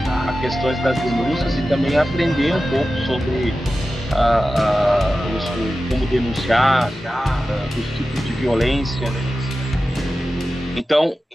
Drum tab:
CC |x---x-----------|x---------------|----------------|
RD |----------------|--x-x-x-x-x-x-x-|x-x-x-x-x-x-x-x-|
SD |----o---o-------|----o-------o---|----o-------o---|
T1 |----------oo----|----------------|----------------|
T2 |------------o---|----------------|----------------|
FT |--------------oo|----------------|----------------|
BD |o-----o---------|o-o---o---o-----|o-----o----o----|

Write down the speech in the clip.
a questões das denúncias e também aprender um pouco sobre os, o, como denunciar os tipos de violência. Então,